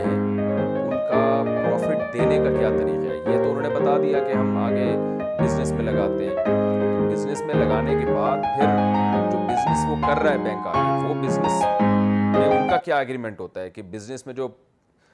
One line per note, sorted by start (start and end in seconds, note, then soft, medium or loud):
0.00 0.36 G#4 medium
0.00 0.36 C5 soft
0.00 0.39 F5 medium
0.04 0.50 G#2 medium
0.04 0.35 C4 soft
0.38 0.48 D#5 medium
0.48 0.58 C#5 medium
0.57 0.87 D#3 soft
0.57 0.87 G#3 soft
0.57 0.88 C4 soft
0.57 0.75 C5 medium
0.75 0.93 C#5 medium
0.91 1.11 D#5 medium
1.12 1.57 A#2 medium
1.12 1.43 D4 soft
1.12 1.45 G#4 medium
1.12 1.45 A#4 medium
1.12 1.47 D5 medium
1.46 1.56 D#5 medium
1.56 1.65 D5 medium
1.64 1.93 F3 soft
1.64 1.94 G#3 soft
1.64 1.94 A#3 medium
1.64 1.82 C5 medium
1.82 2.00 D#5 medium
2.00 2.18 D5 medium
2.19 2.64 D#2 medium
2.19 2.50 G3 medium
2.19 2.35 G4 medium
2.19 2.36 A#4 medium
2.19 2.36 D#5 medium
2.37 2.54 C5 medium
2.54 3.05 G4 medium
2.54 3.05 A#4 soft
2.54 3.08 C#5 medium
2.72 3.01 D#3 soft
2.72 3.01 G3 soft
2.72 3.02 A#3 soft
3.08 3.26 C5 medium
3.26 3.71 A#2 medium
3.26 3.42 G4 medium
3.26 3.43 A#4 medium
3.26 3.43 C#5 medium
3.43 3.60 C5 medium
3.60 3.69 A#4 medium
3.69 3.79 C5 medium
3.78 4.08 D#3 soft
3.78 4.08 G3 soft
3.78 4.09 A#3 soft
3.78 4.12 G4 medium
3.78 4.12 A#4 medium
3.78 4.14 C#5 medium
4.13 4.64 G#4 medium
4.13 4.64 C5 medium
4.13 4.67 F5 medium
4.32 4.78 G#2 medium
4.32 4.63 C4 medium
4.68 5.18 G#4 soft
4.68 5.18 C5 soft
4.68 5.18 D#5 medium
4.86 5.15 D#3 soft
4.86 5.15 G#3 soft
4.86 5.16 C4 medium
5.19 5.39 D#5 medium
5.39 5.84 D#2 medium
5.39 5.70 G3 medium
5.39 5.89 G4 medium
5.39 5.89 A#4 medium
5.39 5.92 C#5 medium
5.92 6.22 D#3 soft
5.92 6.22 G3 soft
5.92 6.23 E4 soft
5.92 6.27 C5 medium
6.27 6.37 C#5 medium
6.37 6.46 E5 medium
6.45 6.91 G#2 medium
6.45 6.77 C4 medium
6.45 6.79 G#4 medium
6.45 6.79 C5 medium
6.45 6.81 D#5 medium
6.80 6.98 D#4 medium
6.80 7.32 G#4 medium
6.80 7.35 C5 medium
6.98 7.28 D#3 soft
6.98 7.29 G#3 soft
6.98 7.29 D#4 soft
7.35 7.53 A#4 medium
7.53 7.98 D#2 medium
7.53 7.70 D#4 medium
7.53 7.69 G#4 medium
7.53 7.70 C5 medium
7.70 7.88 A#4 medium
7.88 8.07 G#4 medium
8.07 8.36 D#3 soft
8.07 8.37 G#3 medium
8.07 8.37 D#4 soft
8.07 8.24 C#5 medium
8.26 8.42 F5 medium
8.43 8.61 G#5 medium
8.60 9.06 G#2 medium
8.60 8.91 C4 medium
8.60 8.77 C5 medium
8.60 8.77 D#5 medium
8.60 8.78 F#5 loud
8.78 8.95 G#5 medium
8.94 9.13 A#5 medium
9.12 9.42 F#3 medium
9.12 9.43 G#3 medium
9.12 9.43 D#4 medium
9.12 9.46 C5 medium
9.12 9.46 D#5 medium
9.12 9.48 G#5 medium
9.49 9.58 F#5 loud
9.57 9.67 G#5 medium
9.67 10.12 D#2 medium
9.67 10.02 A#5 loud
10.02 10.71 F#5 medium
10.02 10.71 G#5 medium
10.02 10.74 C6 medium
10.21 10.50 F#3 soft
10.21 10.50 G#3 medium
10.21 10.51 D#4 medium
10.74 11.20 C#3 medium
10.74 11.05 F4 medium
10.74 11.41 F5 medium
10.74 11.41 G#5 medium
10.74 11.45 C#6 loud
11.27 11.56 F3 medium
11.27 11.57 G#3 medium
11.27 11.56 C#4 medium
11.44 11.62 A#5 loud
11.61 12.30 C5 medium
11.61 12.30 D#5 medium
11.61 12.34 G#5 loud
11.79 12.26 G#2 loud
11.79 12.11 C4 medium
12.34 12.63 D#3 soft
12.34 12.64 G#3 medium
12.34 12.64 C4 medium
12.34 12.51 G#4 medium
12.34 12.51 C5 medium
12.34 12.51 D#5 loud
12.51 12.69 G5 loud
12.69 12.81 F#5 loud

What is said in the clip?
ہیں ان کا پروفٹ دینے کا کیا طریقہ ہے یہ تو انہوں نے بتا دیا کہ ہم آگے بزنس میں لگاتے ہیں تو بزنس میں لگانے کے بعد پھر جو بزنس وہ کر رہا ہے بینک آگے وہ بزنس میں ان کا کیا ایگریمنٹ ہوتا ہے کہ بزنس میں جو